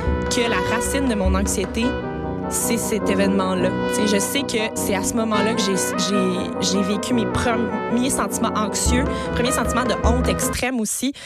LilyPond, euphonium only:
\new Staff \with { instrumentName = "Euphonium" } { \clef bass \time 9/8 \tempo 4. = 102 r8 dis8 r8 dis8 r8 dis8 r8 dis8 dis8 | dis8 dis8 dis8 dis8 dis8 dis8 dis8 dis8 dis8 | dis8 dis8 dis8 dis8 dis8 dis8 dis8 dis8 dis8 | dis8 dis8 dis8 dis8 dis8 dis8 dis8 dis8 dis8 |
dis8 dis8 dis8 dis8 dis8 dis8 dis8 dis8 dis8 | e8 e8 e8 e8 e8 e8 e8 e8 e8 | }